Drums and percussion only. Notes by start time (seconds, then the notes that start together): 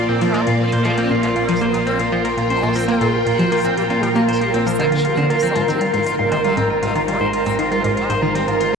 0.21 closed hi-hat
0.34 closed hi-hat
0.47 closed hi-hat
0.72 closed hi-hat
0.85 closed hi-hat
0.98 closed hi-hat
1.10 high conga
1.23 closed hi-hat
1.36 closed hi-hat
1.49 closed hi-hat
1.61 closed hi-hat
1.74 closed hi-hat
1.87 closed hi-hat
1.99 closed hi-hat
2.25 closed hi-hat
2.38 closed hi-hat
2.50 closed hi-hat, high conga
2.76 closed hi-hat
2.88 closed hi-hat
3.01 closed hi-hat
3.27 closed hi-hat
3.39 closed hi-hat
3.52 closed hi-hat
3.65 closed hi-hat
3.77 closed hi-hat
3.90 closed hi-hat, high conga
4.03 closed hi-hat
4.16 closed hi-hat
4.29 closed hi-hat
4.41 closed hi-hat
4.54 closed hi-hat
4.67 closed hi-hat
4.80 closed hi-hat
4.92 closed hi-hat
5.05 closed hi-hat
5.17 closed hi-hat, high conga
5.30 closed hi-hat
5.43 closed hi-hat
5.56 closed hi-hat
5.68 closed hi-hat
5.81 closed hi-hat
5.94 closed hi-hat
6.06 closed hi-hat
6.32 closed hi-hat
6.45 closed hi-hat
6.57 closed hi-hat, high conga
6.83 closed hi-hat
6.96 closed hi-hat
7.08 closed hi-hat
7.33 closed hi-hat
7.46 closed hi-hat
7.59 closed hi-hat
7.72 closed hi-hat
7.84 closed hi-hat
7.97 closed hi-hat
8.10 closed hi-hat
8.35 closed hi-hat
8.48 closed hi-hat
8.61 closed hi-hat